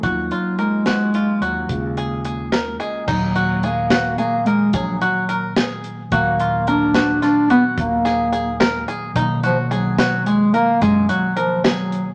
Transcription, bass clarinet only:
X:1
M:11/8
L:1/16
Q:1/4=109
K:Bbphr
V:1 name="Bass clarinet" clef=bass
z2 G,2 A,6 G,2 D,6 z4 | [K:Ebm] G,4 B,4 B,2 A,2 G,6 z4 | B,4 =D4 D2 C2 B,6 z4 | z2 F,2 ^F,4 A,2 ^A,2 _A,2 F,2 =F,2 ^F,3 z |]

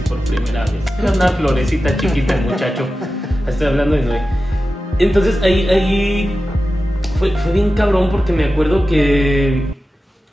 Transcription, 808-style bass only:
X:1
M:4/4
L:1/16
Q:1/4=148
K:Fm
V:1 name="808-style bass" clef=bass
A,,,6 A,,,4 A,,,2 A,,,3 B,,, | A,,,2 A,,,6 z8 | F,,,6 F,,,4 F,,,2 F,,,2 z2 | F,,,2 F,,,4 F,,,8- F,,,2 |
A,,,6 A,,,4 A,,,2 A,,,3 B,,, | A,,,2 A,,,4 A,,,8- A,,,2 |]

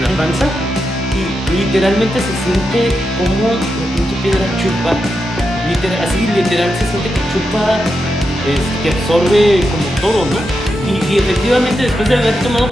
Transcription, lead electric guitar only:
X:1
M:4/4
L:1/8
Q:1/4=170
K:Cmix
V:1 name="Lead electric guitar"
[Cc]2 [Dd] [Ee]4 z | [Ee]3 [Cc] [Cc] [Dd]2 [Ee]- | [Ee]4- [Ee] z3 | [Cc] [B,B] [Dd]2 [Dd]2 [Ff]2 |
[Dd]2 [Ee] [Ff]4 z | [Dd]2 z [Cc] [Cc] [Ee] [Dd] [Cc] | [A,A] [A,A]4 z3 | c A c A A4- |
A2 z [cf] [cf] [cf] [Bd] [Bd] |]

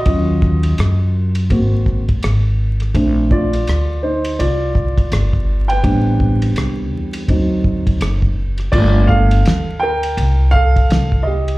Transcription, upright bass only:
X:1
M:4/4
L:1/8
Q:"Swing 16ths" 1/4=83
K:Bb
V:1 name="Upright bass" clef=bass
E,,2 _G,,2 _A,,,2 A,,,2 | B,,,2 D,,2 C,,2 G,,,2 | A,,,2 C,, =E,, D,,2 ^F,,,2 | G,,,2 D,,2 C,,2 C,,2 |]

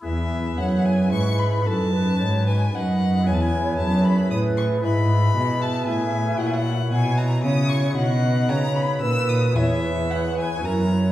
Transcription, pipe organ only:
X:1
M:3/4
L:1/8
Q:1/4=114
K:E
V:1 name="Pipe organ"
[EGB]6 | [DFB]6 | [EGB]6 | [EGB]6 |
[K:B] [EFc]6 | [DFB]6 | [EGc]4 [EFc]2 |]
V:2 name="Pipe organ" clef=bass
E,,2 F,,2 G,,2 | F,,2 G,,2 F,,2 | E,,2 F,,2 A,,2 | G,,2 B,,2 A,,2 |
[K:B] A,,2 B,,2 C,2 | B,,2 C,2 A,,2 | E,,4 F,,2 |]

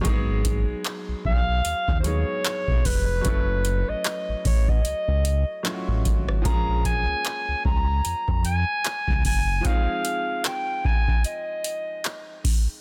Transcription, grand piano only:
X:1
M:4/4
L:1/8
Q:"Swing 16ths" 1/4=75
K:Bbm
V:1 name="Grand piano"
[G,A,B,_CEA]4- [G,A,B,CEA] [G,A,CEA]3 | [G,=A,D_F=A]6 [G,A,DF=FG]2 | [F,A,B,DA]8 | [F,A,CEA]8 |]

